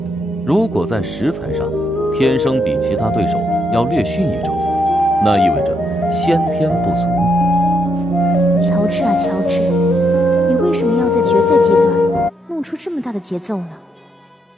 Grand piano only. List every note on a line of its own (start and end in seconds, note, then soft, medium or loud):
0.00 0.99 D#2 soft
0.00 0.21 F2 soft
0.00 0.21 G#3 soft
0.00 0.47 D#4 soft
0.00 0.98 F4 soft
0.21 0.62 G#3 soft
0.47 0.87 D#4 soft
0.71 0.96 G4 soft
0.97 3.92 G#1 soft
1.21 1.60 G#3 soft
1.45 1.85 D#2 soft
1.71 2.11 D#4 soft
1.98 2.22 F4 soft
2.22 2.63 D#4 soft
2.48 2.89 G#3 soft
2.74 3.14 D#2 soft
3.00 3.24 F2 soft
3.23 3.62 G#3 soft
3.47 3.86 D#4 soft
3.71 4.09 A#4 soft
3.95 4.33 D#2 soft
4.19 4.56 G#3 soft
4.42 4.79 D#2 soft
4.65 5.02 D#4 soft
4.89 5.11 F4 soft
5.09 5.47 D#4 soft
5.33 5.70 G#3 soft
5.55 5.92 D#2 soft
5.78 6.02 F2 soft
6.02 6.39 G#3 soft
6.25 6.62 D#4 soft
6.47 6.71 A#4 soft
6.70 9.41 A#1 soft
6.94 7.32 F3 soft
7.19 7.56 F2 soft
7.41 7.78 C#4 soft
7.63 7.87 D#4 soft
7.85 8.23 C#4 soft
8.09 8.46 F3 soft
8.32 8.68 F2 soft
8.55 8.78 G2 soft
8.79 9.15 F3 soft
9.00 9.36 C#4 soft
9.23 9.59 A#4 soft
9.47 9.82 F2 soft
9.68 10.04 F3 soft
9.92 10.27 F2 soft
10.14 10.49 C#4 soft
10.36 10.57 D#4 soft
10.59 10.93 C#4 soft
10.81 11.16 F3 soft
11.02 11.37 F2 soft
11.25 11.47 G2 soft
11.48 11.82 F3 soft
11.70 12.04 C#4 soft
11.92 12.13 A#4 soft
12.14 12.30 G#1 soft